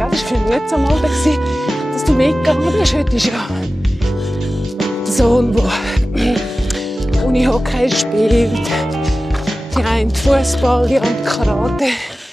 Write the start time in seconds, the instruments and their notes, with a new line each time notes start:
Already playing: tine electric piano F3 C4 G4 A4 E5, flugelhorn F4
0.12 analog synth bass E1, flugelhorn A4, finger snap, snare, closed hi-hat, shaker
0.34 analog synth bass E1, kick, snare, shaker
0.51 closed hi-hat, shaker
0.73 analog synth bass C2, shaker
0.89 analog synth bass D2, tine electric piano D3 C4 D4 E4 F4, flugelhorn B4, kick, closed hi-hat, shaker
0.98 tine electric piano F#4
1.11 shaker
1.29 closed hi-hat, shaker
1.51 closed hi-hat, shaker
1.66 tine electric piano D3 D4 E4 F#4 C5, finger snap, snare, closed hi-hat, shaker
1.71 flugelhorn A4
1.91 shaker
2.07 analog synth bass E2, flugelhorn C5, kick, closed hi-hat
2.29 shaker
2.45 closed hi-hat, shaker
2.68 shaker
2.85 kick, closed hi-hat
3.07 kick, shaker
3.24 finger snap, snare, closed hi-hat, shaker
3.46 analog synth bass F#2, snare, shaker
3.62 analog synth bass F#1, closed hi-hat, shaker
3.84 kick, closed hi-hat, shaker
4.01 analog synth bass G1, tine electric piano G3 D4 F#4 A4 B4, kick, closed hi-hat, shaker
4.22 shaker
4.40 closed hi-hat, shaker
4.63 closed hi-hat, shaker
4.79 tine electric piano G3 D4 F#4 A4 B4, finger snap, snare, closed hi-hat, shaker
5.02 shaker
5.19 analog synth bass F#1, kick, snare, closed hi-hat
5.41 shaker
5.57 kick, closed hi-hat, shaker
5.79 analog synth bass G1, shaker
5.97 analog synth bass G1, kick, closed hi-hat
6.19 tine electric piano A4 F#5, snare, shaker
6.36 analog synth bass F#1, tine electric piano F#4 D5, finger snap, snare, closed hi-hat, shaker
6.57 analog synth bass F#1, kick, snare, shaker
6.74 tine electric piano D4 B4, closed hi-hat, shaker
6.97 analog synth bass F#1, tine electric piano A4, closed hi-hat, shaker
7.12 analog synth bass E1, tine electric piano E3 D4 G4 A#4 E5, kick, closed hi-hat, shaker
7.34 shaker
7.52 closed hi-hat, shaker
7.75 closed hi-hat, shaker
7.90 tine electric piano E3 D4 G4 A#4 E5, finger snap, snare, closed hi-hat, shaker
8.14 shaker
8.31 analog synth bass G1, kick, closed hi-hat
8.53 clean electric guitar E4 A#4, shaker
8.68 analog synth bass D#2, tine electric piano D#3 D#4 G4 C#5 F5, clean electric guitar D#4 A4, closed hi-hat, shaker
8.91 clean electric guitar C#4 G4, shaker
9.08 kick, closed hi-hat
9.30 kick, shaker
9.47 finger snap, snare, closed hi-hat, shaker
9.69 analog synth bass D#2, snare, shaker
9.86 analog synth bass C2, closed hi-hat, shaker
10.08 shaker
10.24 analog synth bass D2, tine electric piano D3 D4 F4 B4 E5, kick, closed hi-hat, shaker
10.46 shaker
10.64 closed hi-hat, shaker
10.87 closed hi-hat, shaker
11.02 tine electric piano D3 D4 E4 B4 E5, finger snap, snare, closed hi-hat, shaker
11.10 tine electric piano F4
11.26 shaker
11.43 analog synth bass B1, flugelhorn F4, kick, snare, closed hi-hat
11.64 shaker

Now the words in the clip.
Das war für mich nicht so mal, dass du mitgegangen bist. Heute ist ja der Sohn, der Unihockey spielt. Die einen Fußball, die anderen Karate.